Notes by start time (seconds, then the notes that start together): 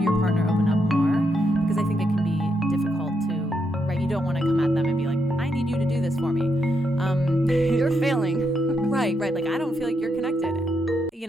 0.07 A2
0.28 E3
0.49 G#3
0.71 E3
0.91 C#4
1.14 E3
1.35 G#3
1.56 E3
1.78 A2
1.99 G#3
2.18 E3
2.40 G#3
2.62 C#4
2.87 E3
3.08 G#3
3.30 E3
3.52 F#2
3.74 C#3
3.97 A#3
4.19 C#3
4.41 E4
4.62 C#3
4.85 A#3
5.07 C#3
5.31 F#2
5.53 A#3
5.73 C#3
5.95 A#3
6.18 E4
6.40 C#3
6.63 A#3
6.84 C#3
7.06 C#3
7.28 E4
7.49 B4
7.69 E4
7.91 D#4
8.12 E4
8.35 B4
8.55 E4
8.78 G#3
8.99 E4
9.20 B4
9.42 E4
9.62 D#4
9.84 E4
10.03 B4
10.23 E4
10.44 F#2
10.68 E4
10.88 A#4